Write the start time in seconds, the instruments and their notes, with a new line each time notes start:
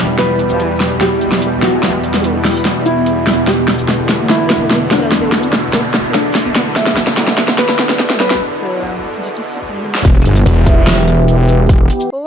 Already playing: supersaw synth E2 B2 G3, ambient pad B3 E4 E5 B5, felt piano D4
0.18 felt piano B4, snare, closed hi-hat
0.39 closed hi-hat
0.50 shaker
0.60 closed hi-hat
0.80 snare, closed hi-hat, shaker
1.01 felt piano G4, snare, closed hi-hat
1.21 closed hi-hat, shaker
1.32 snare
1.42 closed hi-hat
1.62 felt piano F#4, snare, closed hi-hat
1.83 snare, closed hi-hat
2.04 closed hi-hat
2.14 snare, shaker
2.24 closed hi-hat
2.45 snare, closed hi-hat, shaker
2.65 snare, closed hi-hat
2.86 felt piano E4, closed hi-hat, shaker
3.06 closed hi-hat
3.27 snare, closed hi-hat, shaker
3.47 supersaw synth D3, felt piano G4, snare, closed hi-hat, riser
3.68 snare, closed hi-hat
3.78 shaker
3.89 snare, closed hi-hat
4.09 snare, open hi-hat, shaker
4.30 felt piano E4, snare, closed hi-hat
4.50 snare, closed hi-hat, shaker
4.71 snare, closed hi-hat
4.91 felt piano D4, snare, closed hi-hat
5.12 snare, closed hi-hat
5.32 snare, closed hi-hat
5.43 shaker
5.53 snare, closed hi-hat
5.73 snare, open hi-hat, shaker
5.94 snare, closed hi-hat
6.14 felt piano D4, snare, closed hi-hat, shaker
6.35 snare, closed hi-hat
6.56 snare, closed hi-hat, shaker
6.76 felt piano E5, snare, closed hi-hat
6.87 snare
6.97 snare, closed hi-hat
7.07 snare, shaker
7.17 snare, closed hi-hat
7.28 snare
7.38 snare, open hi-hat, shaker
7.48 snare
7.58 felt piano B4, snare, closed hi-hat
7.69 snare
7.79 snare, closed hi-hat, shaker
7.89 snare
7.99 snare, closed hi-hat
8.10 snare
8.20 felt piano B4, snare, closed hi-hat
8.30 snare
9.84 high tom
9.95 snare
10.05 wobble bass E1, supersaw synth E3 B3 G4, kick, closed hi-hat, crash
10.25 wobble bass G1, closed hi-hat
10.36 shaker
10.46 detuned saw bass E1, closed hi-hat
10.67 brass ensemble E4 B4 E5, kick, open hi-hat, shaker
10.87 wobble bass E1, snare, closed hi-hat
11.08 closed hi-hat, shaker
11.28 closed hi-hat
11.39 brass ensemble E4 B4 E5
11.49 closed hi-hat
11.69 wobble bass E1, kick, closed hi-hat
11.90 closed hi-hat
12.00 shaker